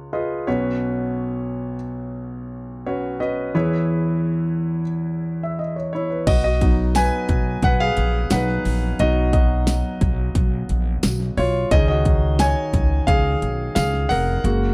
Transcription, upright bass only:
6.27 B1
7.29 B1
7.62 B1
7.97 A#1
8.31 B1
8.65 A#1
9.00 B1
10.01 B1
10.35 B1
10.69 A#1
11.04 B1
11.37 B1
11.71 C#2
12.73 C#2
13.07 C#2
13.42 B1
13.76 C#2
14.11 F1
14.44 F#1

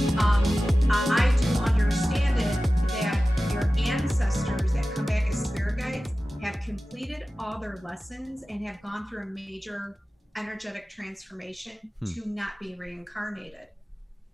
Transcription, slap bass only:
0.08 C#2
0.20 A1
0.32 E2
0.57 A1
1.42 A2
1.54 A1
1.66 A1
2.04 D2
2.15 A1
2.28 A1
2.52 A1
3.37 A2
3.50 A1
3.62 B1
3.99 E2
4.10 B1
4.23 A2
4.47 B1
5.32 B2
5.45 B1
5.57 E2
5.94 A2
6.05 E2
6.18 D2
6.42 E2
7.27 A2
7.40 A1
7.52 A1
7.89 C#2
8.00 A1
8.13 E2
8.37 A1
9.23 A2
9.35 A1
9.84 D2
9.95 A1
10.08 A1
10.33 A1
11.18 C#2

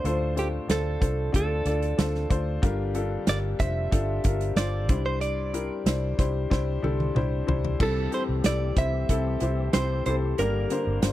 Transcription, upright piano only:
Already playing: D4 F4 A4 C5 D5
0.05 A2 D4 F4 A4 C5
0.36 D4 F4 A4 C5
0.68 D4 F4 A4 C5
1.01 D4 F4 A4 C5
1.32 D4 F4 A4 D5
1.66 D4 F4 A4 D5
1.98 D4 F4 A4 C5
2.30 D4 F4 A4 C5
2.62 G2 D3 D4 F4 G4 A#4
2.95 D4 F4 G4 A4
3.28 D4 F4 G4 A#4
3.59 D4 F4 G4 C5
3.91 D4 F4 G4 A4
4.24 D4 F4 G4 A#4
4.57 D4 F4 G4 C5
4.89 G2 D4 E4 G4 C5
5.53 D4 E4 G4 A#4
5.86 D4 E4 G4 C5
6.18 D4 E4 G4 C5
6.50 D4 E4 G4 C5
6.82 D4 E4 G4 A4
7.15 D4 E4 G4 C5
7.47 D4 E4 G4 C5
7.79 G2 C4 E4 G4 A4
8.11 C4 E4 G4 A4
8.44 C4 E4 G4 A4
8.76 C4 E4 G4 C5
9.09 C4 E4 G4 A4
9.41 C4 E4 G4 C5
9.74 C4 E4 G4 C5
10.06 C4 E4 G4 A4
10.39 G2 D3 A#3 D4 G4 A#4
10.70 A#3 D4 G4 C5
11.02 A#3 D4 G4 C5

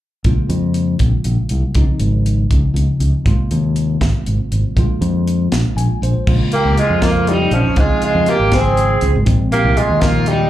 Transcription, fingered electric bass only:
0.25 A#1
0.37 muted fingered electric bass stroke
0.49 F2
1.00 A#1
1.25 A#1
1.51 C2
1.75 C#2
1.88 muted fingered electric bass stroke
2.00 G#1
2.51 C#2
2.74 C#2
3.00 C#2
3.26 G#1
3.39 muted fingered electric bass stroke
3.51 D#2
4.00 G#1
4.27 G#1
4.52 G#1
4.77 A#1
4.90 muted fingered electric bass stroke
5.01 F2
5.52 A#1
5.76 A#1
6.02 A#1
6.27 A#1
6.53 muted fingered electric bass stroke
6.65 C#2
6.90 F2
7.51 A#1
7.64 F2
7.77 C#2
8.02 muted fingered electric bass stroke
8.15 F2
8.39 G#1
9.02 C#2
9.16 G#1
9.27 G#1
9.53 muted fingered electric bass stroke
9.64 C2
9.90 D#2

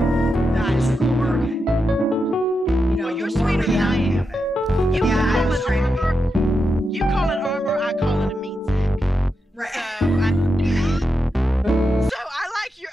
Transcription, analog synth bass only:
Already playing: E1
0.35 E1
0.68 C2
1.01 B1
1.68 A1
2.68 B1
3.35 G1
3.69 F#1
4.69 F#1
5.02 F1
5.68 C2
6.02 F1
6.35 E1
7.01 F#1
8.02 G1
8.68 G1
9.02 F#1
10.02 F#1
11.01 E1
11.35 C2
11.68 B1

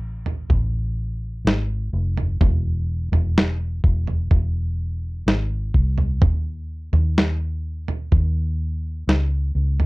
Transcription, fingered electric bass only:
Already playing: A1
0.50 A1
1.45 G#1
1.93 F1
2.41 E1
3.12 E1
3.84 E1
4.31 E1
5.26 G#1
5.74 C2
6.22 D#2
6.93 D#2
8.12 D#2
9.07 C#2
9.55 C#2

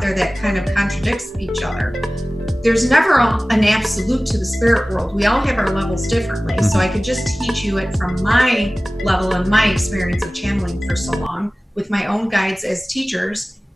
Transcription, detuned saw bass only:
Already playing: G1
0.67 G1
1.34 F1
2.48 F1
3.16 C2
3.76 F1
4.30 C2
4.98 G1
5.44 G1
6.12 A1
6.80 G1
7.94 G1
8.62 F1
9.76 F1
10.44 C2
11.04 F1

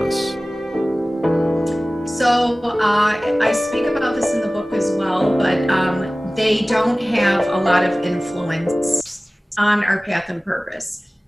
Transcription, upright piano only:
Already playing: A1 A2 G3 C4 E4 G4 A4 B4 C5
0.73 G3 C4 E4 A4
1.23 E2 E3 A3 D4 E4 B4
2.74 A4
3.22 D4 B4
3.47 D5
3.72 A3 D4 E4 B4
4.23 D5
4.72 A3 D4 E4 B4
5.20 D2 D3 A3 C4 D4 F4
6.70 B4
7.17 F4 C5
7.40 D5
7.66 A3 D4 F4 C5 F5
8.66 A3 D4 F4 C5

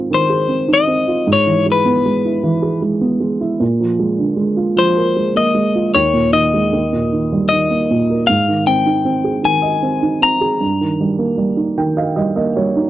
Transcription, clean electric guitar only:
0.14 C5
0.73 D#5
1.33 C#5
1.72 B4
4.79 C5
5.37 D#5
5.95 C#5
6.33 D#5
7.49 D#5
8.27 F5
8.67 G5
9.45 G#5
10.23 A#5

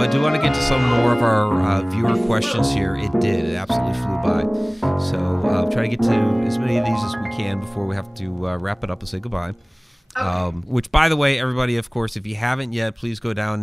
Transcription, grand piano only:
Already playing: G#3 A#3 C#4
0.43 C#2
0.96 B3 C#4 D4 F4
1.51 F#2
2.04 F#3 G#3 A#3 F4
2.58 C#2
3.13 F#3 G#3 A#3 F4
3.69 B1
4.25 G#3 A3 B3 C#4 D#4
4.82 F#1 F#2
5.43 G#3 A3 B3 C#4 D#4
5.99 A#2 A#3
6.05 C4 C#4
6.11 G#4
6.68 C5
6.75 D#5
6.84 G#5
6.93 C6
7.03 D#6
7.13 G#6
7.25 C7

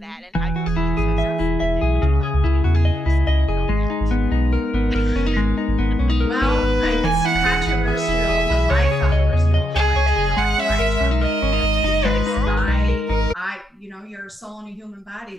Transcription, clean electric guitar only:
0.35 E3
0.56 F#4
0.66 G#4
0.77 E4
0.97 G#4
1.18 E5
1.39 E4
1.60 E5
1.81 G#4
2.02 C#3
2.23 G#4
2.44 E4
2.64 F#4
2.75 G#4
2.85 D#5
3.06 E4
3.27 D#5
3.48 G#4
3.69 G#3
3.90 D#4
4.11 B3
4.32 D#4
4.53 A#4
4.74 B3
4.95 A#4
5.16 C#4
5.26 D#4
5.37 G#3
5.58 D#4
5.79 B3
5.99 C#4
6.10 D#4
6.20 A#4
6.41 B3
6.83 D#4
7.04 E3
7.25 E4
7.46 G#4
7.67 E4
7.88 G#4
8.09 E4
8.29 G#4
8.50 E4
8.71 C#3
8.91 G#4
9.12 D#5
9.33 G#4
9.54 D#5
9.75 G#4
9.96 C#5
10.06 D#5
10.16 G#4
10.37 G#3
10.58 C#4
10.79 A#4
11.00 C#4
11.11 D#4
11.21 A#4
11.42 C#4
11.53 D#4
11.84 D#4
12.05 G#3
12.26 D#4
12.47 G#4
12.57 A#4
12.68 D#4
12.88 A#4
13.09 D#4
13.30 A#4

